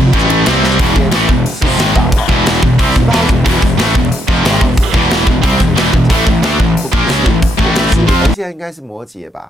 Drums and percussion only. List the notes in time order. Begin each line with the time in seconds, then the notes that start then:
0.13 kick, ride
0.30 ride
0.46 snare, ride
0.64 snare
0.79 kick, open hi-hat
0.96 kick
1.12 snare, open hi-hat
1.29 kick
1.46 open hi-hat
1.62 kick
1.79 snare, open hi-hat
1.96 kick
2.12 kick, open hi-hat
2.29 kick
2.46 snare, open hi-hat
2.63 kick
2.79 kick, open hi-hat
2.96 kick
3.13 snare, open hi-hat
3.29 kick
3.46 kick, open hi-hat
3.62 kick
3.79 snare, open hi-hat
3.95 kick
4.12 open hi-hat
4.28 kick
4.45 snare, open hi-hat
4.61 kick
4.77 kick, open hi-hat
4.94 kick
5.11 snare, open hi-hat
5.27 kick
5.43 kick, open hi-hat
5.60 kick
5.77 snare, open hi-hat
5.93 kick
6.10 kick, open hi-hat
6.27 kick
6.43 snare, open hi-hat
6.60 kick
6.77 open hi-hat
6.93 kick
7.09 snare, open hi-hat
7.26 kick
7.42 kick, open hi-hat
7.59 kick
7.76 snare, open hi-hat
7.92 kick
8.09 kick, open hi-hat
8.25 kick